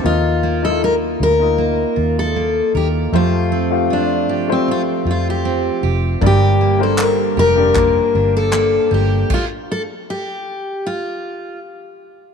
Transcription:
<<
  \new Staff \with { instrumentName = "Steel-string acoustic guitar" } { \time 4/4 \key g \minor \tempo 4 = 78 f'8. a'16 bes'8 bes'4~ bes'16 a'8. g'8 | f'4 d'8. c'16 f'8 f'16 g'8. r8 | g'8. a'16 bes'8 bes'4~ bes'16 a'8. g'8 | f'8 a'8 g'4 f'4 r4 | }
  \new Staff \with { instrumentName = "Upright piano" } { \time 4/4 \key g \minor <bes ees' f' ees''>8. <bes ees' e' f' ees''>8. r16 <bes ees' f' ees''>4.~ <bes ees' f' ees''>16 r8 | <a f' g' c''>8. <a f' g' f''>8. r16 <a f' g' c''>4.~ <a f' g' c''>16 r8 | <bes d' g' d''>8. <bes d' g' c''>8. r16 <bes d' g' d''>4.~ <bes d' g' d''>16 r8 | r1 | }
  \new Staff \with { instrumentName = "Steel-string acoustic guitar" } { \time 4/4 \key g \minor r8 bes8 f'4 bes8 f'8 bes8 bes'8 | f8 c'8 f'8 g'8 c'8 f'8 c'8 g'8 | g,8 bes8 d'8 g'8 bes8 d'8 bes8 g'8 | r1 | }
  \new Staff \with { instrumentName = "Fingered electric bass" } { \clef bass \time 4/4 \key g \minor ees,4. d,4 ees,4 ees,8 | f,4. g,4 f,4 f,,8 | g,,4. f,,4 g,,4 g,,8 | r1 | }
  \new DrumStaff \with { instrumentName = "Drums" } \drummode { \time 4/4 r4 r4 r4 r4 | r4 r4 r4 r4 | bd4 hc4 <hc bd>4 hc4 | <cymc bd>4 r4 r4 r4 | }
>>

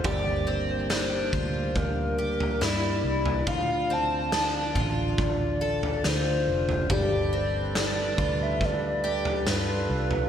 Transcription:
<<
  \new Staff \with { instrumentName = "Soft synth lead" } { \time 4/4 \key g \dorian \tempo 4 = 70 d''8. c''16 c''4 bes'4 d''4 | f''8 a''4 r8 d''4 c''4 | d''4 d''8. e''16 d''4 b'4 | }
  \new Staff \with { instrumentName = "Twelve-string acoustic guitar" } { \time 4/4 \key g \dorian g'8 c'8 d'8 f'4 g'8 e'4 | f'8 c'8 d'8 f'4 a'8 f'4 | g'8 c'8 d'8 f'4 g'8 f'4 | }
  \new Staff \with { instrumentName = "Tonewheel organ" } { \time 4/4 \key g \dorian <g bes d'>1 | <d f'>1 | <g a' b'>1 | }
  \new Staff \with { instrumentName = "Fingered electric bass" } { \clef bass \time 4/4 \key g \dorian g,,4. d,4. g,8 c,8 | d,4. a,,4. d,8 f,,8 | g,,4. d,4. g,8 c,8 | }
  \new DrumStaff \with { instrumentName = "Drums" } \drummode { \time 4/4 <bd tomfh>4 sn8 bd8 <bd tomfh>8. tomfh16 sn8. tomfh16 | <bd tomfh>4 sn8 <bd tomfh>8 <bd tomfh>8. tomfh16 sn8. tomfh16 | <bd tomfh>4 sn8 bd8 <bd tomfh>8. tomfh16 sn8. tomfh16 | }
>>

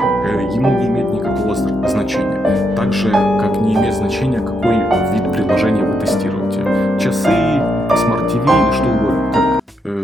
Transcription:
<<
  \new Staff \with { instrumentName = "Grand piano" } { \time 4/4 \key g \phrygian \tempo 4 = 102 <b' g'' b''>4 <g' d'' g''>4 <f' f''>4 <ees' c'' ees''>8 <c' c''>8 | <d' bes' d''>4 <aes' d'' aes''>4 <g' d'' g''>4. <f' f''>8 | <fis' d'' fis''>4 <ees' c'' ees''>4 <d' bes' d''>4 <c' c''>8 r8 | \key bes \major <f' d'' f''>4 <d'' bes'' d'''>4 <c'' g'' c'''>4. <bes' bes''>8 | }
  \new Staff \with { instrumentName = "Grand piano" } { \time 4/4 \key g \phrygian b,,8 <f g d'>8 <f g d'>8 <f g d'>8 c,8 <ees g c'>8 <ees g c'>8 <ees g>8 | <g,, g,>8 <g bes d'>8 <g bes d'>8 <g bes d'>8 d,8 <g bes d'>8 <g bes d'>8 <g bes d'>8 | <fis,, fis,>8 <a c' d'>8 <a c' d'>8 <a c' d'>8 g,8 <g bes d'>8 <g bes d'>8 <g bes d'>8 | \key bes \major bes,,8 <f bes d'>8 <f bes d'>8 <f bes d'>8 c,8 <ees bes c'>8 <ees bes c'>8 <ees bes c'>8 | }
>>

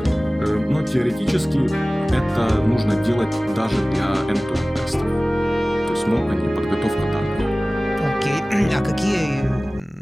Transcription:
<<
  \new Staff \with { instrumentName = "Tine electric piano" } { \time 6/8 \key aes \major \tempo 4. = 49 <aes c' ees' ces'' c''>4 r8 <g des' ees' bes'>4 r8 | <bes c' ees' g' c''>4 r8 <c' ees' g' c''>4 r8 | <aes ees' f' g'>4 r8 <g aes ees' f' des''>4 r8 | <aes c' g' bes'>4 r8 <aes ees' ges' bes' c''>4 r8 | }
  \new Staff \with { instrumentName = "Tine electric piano" } { \clef bass \time 6/8 \key aes \major ees4. ees4. | aes,4. r4. | r4. ees4. | aes,4. c4. | }
  \new Staff \with { instrumentName = "Tonewheel organ" } { \time 6/8 \key aes \major <aes c' ees' c''>4. <g des' ees' bes'>4. | <c' ees' g' c''>2. | <f aes ees' g'>4. <f des' ees' aes'>4. | <aes c' g' bes'>4. <ges c' ees' aes'>4. | }
  \new Staff \with { instrumentName = "Horn section" } { \time 6/8 \key aes \major << { r2 <g g'>8 <f f'>8 | <ees ees'>4. <g g'>4 r8 | <bes bes'>4. <aes aes'>4. | <g g'>4. <ges ges'>4 r8 | } \\ { r2. | <g c'>4. <c' ees'>4. | <ees' g'>4. <des' f'>4. | <bes c'>4. ees'4. | } >> }
  \new Staff \with { instrumentName = "Fingered electric bass" } { \clef bass \time 6/8 \key aes \major ees,4. ees,4 g,,8 | aes,,4. c,4 fes,,8 | f,,4. ees,4 g,,8 | aes,,4. c,4 c,8 | }
  \new DrumStaff \with { instrumentName = "Drums" } \drummode { \time 6/8 <hh bd>8 hh8 hh8 <hh sn>8 hh8 <hh bd>8 | <hh bd>8 hh8 <hh sn>8 sn16 sn16 sn16 sn16 sn16 sn16 | r4. r4. | r4. r4. | }
>>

